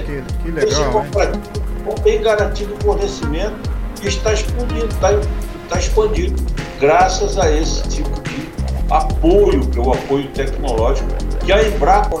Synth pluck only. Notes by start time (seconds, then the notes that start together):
Already playing: A#3 A#4
0.71 A#3 A#4
1.34 G#3 G#4
2.39 G#3 G#4
3.23 A#3 A#4
4.07 C4 C5
4.69 D#4 D#5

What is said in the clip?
Ah, que, que legal. Esse tem garantido o fornecimento e está expandindo, está, está expandindo, graças a esse tipo de apoio, que é o apoio tecnológico que a Embrapa